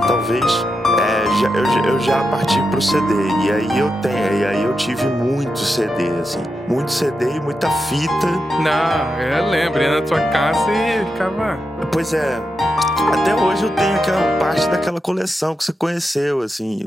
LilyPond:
<<
  \new Staff \with { instrumentName = "Grand piano" } { \time 3/4 \key ees \major \tempo 4 = 146 << { d'''4 ees'''4 d'''4 | c'''4 bes''4 aes''4 | bes''4 c'''4 bes''4 | g''4 f''4 ees''4 |
ees''2 d''4~ | d''2~ d''8 r8 | bes''4 c'''4 \tuplet 3/2 { bes''8. aes''8 aes''16 } | g''4 f''4 ees''4 |
f''8 g''8 bes''8 aes''4.~ | aes''2~ aes''8 r8 | bes''8 d'''8 c'''8 aes''8 bes''4 | g''8 ees''8 f''4 ees''4 | } \\ { r2. | r2. | r2. | r2. |
r2. | r2. | g''4 aes''4 g''8 f''8 | ees''4 d''4 bes'4 |
d''8 ees''8 g''8 f''4.~ | f''2~ f''8 r8 | g''8 bes''8 aes''8 f''8 g''4 | ees''8 c''8 d''4 bes'4 | } >> }
  \new Staff \with { instrumentName = "Grand piano" } { \time 3/4 \key ees \major <bes,,, bes,,>4 <f bes f'>4 <f bes f'>4 | <aes,, aes,>4 <d bes f'>4 <d bes f'>4 | <g,, g,>4 <ees bes ees'>4 <ees bes ees'>4 | <aes,, aes,>4 <ees c' f'>4 <ees c' f'>4 |
<bes,,, bes,,>4 <d bes f'>4 <d bes f'>4 | <bes,,, bes,,>4 <d bes f'>4 <d bes f'>4 | ees,4 <ees bes g'>4 <ees bes g'>4 | ees,4 <ees bes g'>4 <ees bes g'>4 |
d,4 <f bes f'>4 <f bes f'>4 | d,4 <f bes f'>4 <f bes f'>4 | ees,4 <g bes ees'>4 <g bes ees'>4 | ees,4 <g bes ees'>4 <g bes ees'>4 | }
>>